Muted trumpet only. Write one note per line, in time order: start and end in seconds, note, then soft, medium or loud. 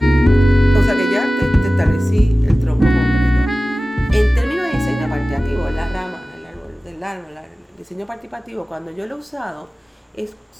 0.00 0.28 A#4 medium
0.27 2.18 B4 medium
2.83 3.42 F#4 medium
3.47 3.80 G#4 medium
3.79 4.10 A4 medium
4.10 4.39 D5 loud
4.37 4.44 C5 medium
4.42 5.08 C#5 loud
5.06 5.40 A4 medium
5.38 7.29 B4 loud